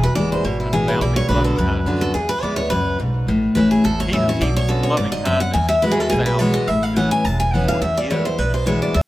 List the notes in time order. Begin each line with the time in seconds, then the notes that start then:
Already playing: E2
0.03 B4
0.15 F#1 E3 G#3 B3 E4 D5
0.32 C5
0.44 G#1 B2 C#5
0.60 E4
0.72 A1 E3 G#3 B3 E4 G#4
0.88 B4
1.00 B1 B2 D5
1.16 C#5
1.29 B1 D3 B3 D4 F#4 B4
1.44 A4
1.58 C#2 F#2 B4
1.86 D2 D3 B3 D4 F#4
2.01 A4
2.14 E2 G#4
2.29 B4
2.42 D2 E3 G#3 B3 E4 D5
2.56 B3 E4 C#5
2.70 C#2 F#2 B4
2.98 B1 G#2
3.27 A1 A2
3.55 F#1 E3 A3 C#4 E4 B4
3.71 G#4
3.84 G#1 E2 A4
4.00 C#5
4.12 A1 E3 A3 C#4 E4 E5
4.28 C#4 E4 C#5
4.40 B1 B2 D5
4.56 C#5
4.68 D3 B3 C#4 F#4 A4
4.83 C#5
4.97 F#1 G#2 D5
5.12 D#5
5.25 F#2 E5
5.40 F#5
5.54 E2 G#5
5.69 E5
5.82 E3 G#3 B3 F#4 B4
5.91 G#4
6.00 A4
6.10 B1 B2 G#4
6.26 B4
6.39 E3 G#3 B3 F#4 C#5
6.54 D#5
6.67 A1 A2 E5
6.83 F5
6.96 E3 B3 C#4 E4 F#5
7.11 G#5
7.24 E1 E2 A5
7.40 G#5
7.53 E3 B3 C#4 E4 F#5
7.68 F5
7.81 E2 E5
7.97 D5
8.10 E3 G#3 B3 E4 C#5
8.25 B3 E4 C5
8.38 B1 B2 B4
8.54 C5
8.66 E3 G#3 B3 E4 C#5
8.82 D5
8.94 E2 E5